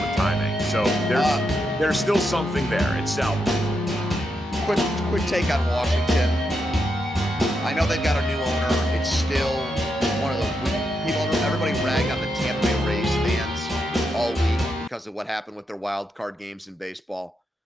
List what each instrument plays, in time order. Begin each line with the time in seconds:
Already playing: overdriven electric guitar C#3 A#3, lead electric guitar F5
0.17 upright bass G#1, overdriven electric guitar G#2 D#3, lead electric guitar D#5, kick, snare, closed hi-hat
0.59 upright bass G#1, overdriven electric guitar G#2 D#3, snare, closed hi-hat
0.83 upright bass G#1, overdriven electric guitar G#2 F3, snare, closed hi-hat
1.24 upright bass G#1, overdriven electric guitar G#2 F3, snare, closed hi-hat
1.49 upright bass C2, overdriven electric guitar G#2 D#3, kick, snare, closed hi-hat
1.90 upright bass C2, overdriven electric guitar G#2 D#3, snare, closed hi-hat
2.14 upright bass C#2, overdriven electric guitar G#2 F3, snare, closed hi-hat
2.55 upright bass C#2, overdriven electric guitar G#2 F3, kick, snare, closed hi-hat
2.79 upright bass G#1, overdriven electric guitar G#2 D#3, kick, snare, closed hi-hat
3.21 upright bass G#1, overdriven electric guitar G#2 D#3, snare, closed hi-hat
3.46 upright bass G#1, overdriven electric guitar G#2 F3, snare, closed hi-hat
3.87 upright bass G#1, overdriven electric guitar G#2 F3, snare, closed hi-hat
4.10 upright bass D#2, overdriven electric guitar G#2 D#3, kick, snare, closed hi-hat
4.52 upright bass D#2, overdriven electric guitar G#2 D#3, snare, closed hi-hat
4.76 upright bass D#2, overdriven electric guitar G#2 F3, snare, closed hi-hat
5.18 overdriven electric guitar G#2 F3, kick, snare, closed hi-hat
5.42 upright bass D#2, overdriven electric guitar D#3 A#3, kick, snare, closed hi-hat
5.84 upright bass D#2, overdriven electric guitar D#3 A#3, lead electric guitar D#5, snare, closed hi-hat
6.08 upright bass D#2, overdriven electric guitar D#3 C4, snare, closed hi-hat
6.49 upright bass D#2, overdriven electric guitar D#3 C4, lead electric guitar F#5, snare, closed hi-hat
6.73 upright bass G2, overdriven electric guitar D#3 A#3, kick, snare, closed hi-hat
7.14 upright bass G2, overdriven electric guitar D#3 A#3, lead electric guitar F#5, snare, closed hi-hat
7.38 upright bass G#2, overdriven electric guitar D#3 C4, snare, closed hi-hat
7.80 upright bass G#2, overdriven electric guitar D#3 C4, lead electric guitar D#5, kick, snare, closed hi-hat
8.04 upright bass D#2, overdriven electric guitar D#3 A#3, kick, snare, closed hi-hat
8.46 upright bass D#2, overdriven electric guitar D#3 A#3, snare, closed hi-hat
8.69 upright bass D#2, overdriven electric guitar D#3 C4, snare, closed hi-hat
9.11 upright bass D#2, overdriven electric guitar D#3 C4, snare, closed hi-hat
9.35 upright bass A#2, overdriven electric guitar D#3 A#3, lead electric guitar C#5, kick, snare, closed hi-hat
9.76 upright bass A#2, overdriven electric guitar D#3 A#3, snare, closed hi-hat
10.01 upright bass G1, overdriven electric guitar D#3 C4, snare, closed hi-hat
10.41 overdriven electric guitar D#3 C4, lead electric guitar D#5, kick, snare, closed hi-hat
10.65 upright bass G#1, overdriven electric guitar G#2 D#3, lead electric guitar D#5, kick, snare, closed hi-hat
11.07 upright bass G#1, overdriven electric guitar G#2 D#3, snare, closed hi-hat
11.31 upright bass G#1, overdriven electric guitar G#2 F3, snare, closed hi-hat
11.72 upright bass G#1, overdriven electric guitar G#2 F3, snare, closed hi-hat
11.95 upright bass C2, overdriven electric guitar G#2 D#3, lead electric guitar C5, kick, snare, closed hi-hat
12.39 upright bass C2, overdriven electric guitar G#2 D#3, snare, closed hi-hat
12.62 upright bass C#2, overdriven electric guitar G#2 F3, snare, closed hi-hat
13.03 upright bass C#2, overdriven electric guitar G#2 F3, lead electric guitar G#4, kick, snare, closed hi-hat
13.26 upright bass D#2, overdriven electric guitar D#3 A#3, lead electric guitar G4, kick, snare, closed hi-hat
13.69 upright bass D#2, overdriven electric guitar D#3 A#3, snare, closed hi-hat
13.93 upright bass D#2, overdriven electric guitar D#3 C4, snare, closed hi-hat
14.35 upright bass D#2, overdriven electric guitar D#3 C4, snare, closed hi-hat
14.59 upright bass A#2, overdriven electric guitar D#3 A#3, kick, snare, closed hi-hat